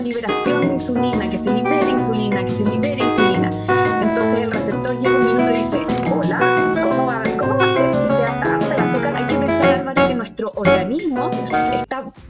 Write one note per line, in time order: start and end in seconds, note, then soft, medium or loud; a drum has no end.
0.11 high conga soft
0.11 claves medium
0.11 maracas medium
0.28 0.42 D#3 medium
0.28 0.42 D#4 medium
0.28 0.43 F#4 medium
0.28 0.47 G#4 medium
0.28 high conga soft
0.28 maracas medium
0.44 0.59 B2 medium
0.44 0.59 B3 medium
0.44 0.62 F#4 medium
0.44 0.60 B4 medium
0.44 high conga medium
0.44 maracas medium
0.62 1.09 F#2 medium
0.62 0.90 D#3 medium
0.62 0.90 D#4 medium
0.62 0.90 F#4 medium
0.62 high conga soft
0.62 low conga medium
0.62 claves medium
0.62 maracas soft
0.79 high conga soft
0.79 maracas medium
0.95 1.10 B2 medium
0.95 1.10 B3 medium
0.95 1.10 B4 medium
0.95 high conga soft
1.12 1.92 D#2 medium
1.12 1.41 D#3 medium
1.12 1.41 D#4 medium
1.12 1.41 F#4 medium
1.12 high conga medium
1.12 claves medium
1.12 maracas medium
1.30 maracas soft
1.46 1.75 B2 medium
1.46 1.75 B3 medium
1.46 1.75 B4 medium
1.46 high conga soft
1.46 maracas medium
1.65 1.83 G4 medium
1.65 high conga soft
1.80 1.94 D#3 medium
1.80 1.95 D#4 medium
1.80 1.98 F#4 medium
1.80 1.95 G4 medium
1.80 high conga medium
1.80 claves medium
1.80 maracas medium
1.96 2.29 B1 medium
1.96 2.25 B2 medium
1.96 2.25 B3 medium
1.96 2.25 B4 medium
1.96 high conga soft
1.96 maracas soft
2.15 high conga soft
2.15 maracas medium
2.31 2.48 A1 medium
2.31 2.59 B2 medium
2.31 2.60 B3 medium
2.31 2.60 B4 medium
2.31 high conga soft
2.31 claves medium
2.49 3.28 G#1 medium
2.49 high conga medium
2.49 maracas medium
2.65 2.93 B2 medium
2.65 2.94 B3 medium
2.65 2.94 B4 medium
2.65 high conga medium
2.65 maracas soft
2.83 high conga soft
2.83 claves medium
2.83 maracas medium
3.00 3.14 D#3 medium
3.00 3.14 D#4 medium
3.00 3.14 F#4 medium
3.00 3.16 G#4 medium
3.00 maracas medium
3.17 3.31 B2 medium
3.17 3.31 B3 medium
3.17 3.28 F#4 loud
3.17 3.32 B4 medium
3.17 high conga medium
3.17 maracas medium
3.34 3.81 G#2 loud
3.34 3.62 D#3 medium
3.34 3.62 D#4 medium
3.34 3.62 F#4 medium
3.34 high conga soft
3.34 low conga medium
3.34 claves medium
3.34 maracas soft
3.51 high conga soft
3.51 maracas medium
3.68 3.82 B2 medium
3.68 3.82 B3 medium
3.68 4.05 F#4 medium
3.68 3.82 B4 medium
3.68 high conga soft
3.85 4.64 F#2 loud
3.85 4.13 D#3 medium
3.85 4.13 D#4 medium
3.85 4.14 F#4 medium
3.85 high conga medium
3.85 claves medium
3.85 maracas medium
4.03 4.37 E4 medium
4.03 high conga medium
4.03 maracas soft
4.19 4.47 A2 medium
4.19 4.48 A3 medium
4.19 4.48 A4 medium
4.19 high conga soft
4.19 maracas medium
4.36 high conga soft
4.36 maracas soft
4.53 4.68 C#3 medium
4.53 4.68 C#4 medium
4.53 4.68 E4 medium
4.53 high conga medium
4.53 claves medium
4.53 maracas medium
4.70 5.17 B1 medium
4.70 4.99 B2 medium
4.70 4.99 B3 medium
4.70 4.99 B4 medium
4.70 high conga soft
4.70 maracas soft
4.87 high conga soft
4.87 maracas medium
5.04 5.32 B2 medium
5.04 5.32 B3 medium
5.04 5.36 F#4 loud
5.04 5.33 B4 medium
5.04 high conga soft
5.04 claves medium
5.21 6.00 E2 medium
5.21 high conga medium
5.21 maracas medium
5.38 5.66 B2 medium
5.38 5.66 B3 medium
5.38 5.70 E4 medium
5.38 5.66 B4 medium
5.38 high conga medium
5.38 maracas soft
5.55 high conga soft
5.55 claves medium
5.55 maracas medium
5.71 5.86 D#3 medium
5.71 5.86 D#4 medium
5.71 5.86 E4 medium
5.71 high conga soft
5.71 maracas medium
5.88 6.02 B2 medium
5.88 6.02 B3 medium
5.88 6.02 B4 medium
5.88 high conga medium
5.88 maracas medium
6.05 6.54 B1 medium
6.05 6.33 E3 medium
6.05 6.34 D#4 medium
6.05 6.34 E4 medium
6.05 high conga soft
6.05 low conga medium
6.05 claves medium
6.05 maracas soft
6.23 high conga soft
6.23 low conga medium
6.23 maracas medium
6.39 6.53 B2 medium
6.39 6.54 B3 medium
6.39 6.72 F#4 loud
6.39 6.54 B4 medium
6.39 high conga soft
6.57 7.36 D2 loud
6.57 6.85 E3 medium
6.57 6.85 D#4 medium
6.57 6.85 E4 medium
6.57 high conga medium
6.57 claves medium
6.57 maracas medium
6.74 7.06 E4 medium
6.74 high conga medium
6.74 maracas soft
6.90 7.18 C3 medium
6.90 7.19 C4 medium
6.90 7.19 C5 medium
6.90 high conga soft
6.90 maracas medium
7.09 high conga soft
7.09 maracas medium
7.24 7.38 F#3 medium
7.24 7.39 F#4 medium
7.24 7.39 A4 medium
7.24 high conga loud
7.24 claves medium
7.24 maracas medium
7.42 7.74 A1 medium
7.42 7.70 C3 medium
7.42 7.70 C4 medium
7.42 7.70 C5 medium
7.42 high conga soft
7.42 maracas soft
7.59 7.78 F#4 loud
7.59 high conga soft
7.59 maracas medium
7.75 7.92 B1 medium
7.75 8.03 C3 medium
7.75 8.04 C4 medium
7.75 7.95 E4 medium
7.75 8.04 C5 medium
7.75 high conga soft
7.75 claves medium
7.92 8.72 C#2 medium
7.92 8.08 D4 medium
7.92 high conga medium
7.92 maracas medium
8.09 8.38 C#3 medium
8.09 8.29 C#4 medium
8.09 8.38 C#4 medium
8.09 8.38 C#5 medium
8.09 high conga medium
8.09 maracas soft
8.27 8.44 B3 medium
8.27 high conga soft
8.27 claves medium
8.27 maracas medium
8.44 8.60 D#3 soft
8.44 8.58 E3 medium
8.44 8.58 E4 medium
8.44 8.58 G#4 medium
8.44 high conga soft
8.44 maracas medium
8.61 8.75 C#3 medium
8.61 8.80 G#3 medium
8.61 8.75 C#4 medium
8.61 8.76 C#5 medium
8.61 high conga loud
8.61 maracas medium
8.78 9.25 C#2 loud
8.78 9.06 E3 medium
8.78 8.98 B3 loud
8.78 9.06 E4 medium
8.78 9.06 G#4 medium
8.78 high conga soft
8.78 low conga medium
8.78 claves medium
8.78 maracas soft
8.94 9.13 A#3 medium
8.94 high conga soft
8.94 maracas medium
9.12 9.26 C#3 medium
9.12 9.33 B3 medium
9.12 9.26 C#4 medium
9.12 9.26 C#5 medium
9.12 high conga soft
9.28 9.60 F#2 loud
9.28 9.56 E3 medium
9.28 9.47 C#4 medium
9.28 9.56 E4 medium
9.28 9.57 G#4 medium
9.28 high conga medium
9.28 claves medium
9.28 maracas medium
9.46 9.63 E4 medium
9.46 maracas soft
9.62 9.75 F#1 loud
9.62 9.74 C#4 loud
9.62 9.71 C#4 loud
9.62 9.73 E4 loud
9.62 9.73 F#4 loud
9.62 low conga loud
9.62 claves loud
9.62 maracas medium
9.96 10.09 F#1 loud
9.96 10.08 C#4 medium
9.96 10.05 C#4 loud
9.96 10.08 E4 loud
9.96 10.08 F#4 loud
9.96 low conga loud
9.96 claves loud
9.96 maracas loud
10.65 10.77 F#1 loud
10.65 10.76 C#4 loud
10.65 10.74 C#4 loud
10.65 10.76 E4 loud
10.65 10.76 F#4 loud
10.65 low conga loud
10.65 claves loud
10.65 maracas loud
10.99 high conga soft
10.99 claves medium
10.99 maracas medium
11.16 11.44 B2 medium
11.16 11.44 B3 medium
11.16 11.44 B4 medium
11.16 high conga soft
11.16 maracas soft
11.32 high conga medium
11.32 maracas medium
11.50 11.84 D#2 medium
11.50 11.64 D#3 medium
11.50 11.83 D#3 medium
11.50 11.64 D#4 medium
11.50 11.64 F#4 medium
11.50 11.83 F#5 medium
11.50 high conga soft
11.50 claves medium
11.50 maracas soft
11.66 11.81 B2 medium
11.66 11.81 B3 medium
11.66 11.81 B4 medium
11.66 high conga soft
11.66 maracas medium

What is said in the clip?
liberación de insulina, que se libere insulina, que se libere insulina. Entonces el receptor llega un minuto y dice, hola, ¿cómo va, cómo va a ser que sea tanta el azúcar? Hay que pensar, Álvaro, que nuestro organismo está